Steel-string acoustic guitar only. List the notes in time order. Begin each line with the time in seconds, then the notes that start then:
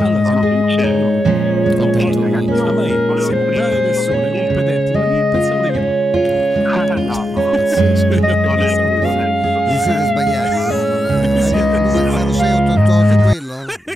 Already playing: G#2
0.00 G#3
0.43 G#4
0.84 D#4
1.25 A#2 F3 G#3 C#4 G#4
1.66 G#3
2.07 G#4
2.48 C#4
2.89 G#4
3.30 G#3
3.72 G#4
4.11 C#4
4.50 C#3
4.94 G#3
5.34 F4
5.75 C#4
6.14 F4
6.56 G#3
6.97 F4
7.36 C#4
7.76 F#2 F#3 G#3 C#4 G#4
8.18 G#3
8.61 G#4
9.02 C#4
9.44 G#4
9.86 G#3
10.27 G#4
10.70 C#4
11.09 C#3
11.52 G#3
11.94 F4
12.34 C#4
12.76 G#2
13.19 G#3